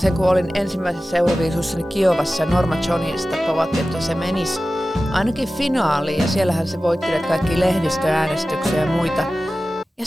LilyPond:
<<
  \new Staff \with { instrumentName = "Tenor saxophone" } { \time 12/8 \key a \mixolydian \tempo 4. = 49 r2 r8 e'16 cis'16 fis'16 e'16 cis'16 fis'16 e'16 cis'16 fis'16 e'16 cis'16 fis'16 a'8~ | a'8 r2 e'16 c'16 fis'16 e'16 c'16 fis'16 e'16 c'16 fis'16 e'16 c'16 fis'16 a'8 | }
  \new Staff \with { instrumentName = "Tonewheel organ" } { \time 12/8 \key a \mixolydian <a cis' g' b'>1. | <fis d' e' c''>1. | }
  \new Staff \with { instrumentName = "Fingered electric bass" } { \clef bass \time 12/8 \key a \mixolydian e,4. cis,4. b,,4. e,4. | d,4. fis,4. e,4. c,4. | }
  \new DrumStaff \with { instrumentName = "Drums" } \drummode { \time 12/8 <hh bd>4 hh8 <hh sn>4 hh8 <hh bd>4 <hh sn>8 <hh sn>4 hh8 | <hh bd>4 hh8 <hh sn>4 hh8 <hh bd>4 hh8 <hh sn>4 hh8 | }
>>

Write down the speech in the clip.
sen, kun olin ensimmäisessä Euroviisussa niin Kiovassa ja Norma Johnista povattiin, että se menisi ainakin finaaliin ja siellähän se voitti näitä kaikki lehdistöäänestyksiä ja muita. Ja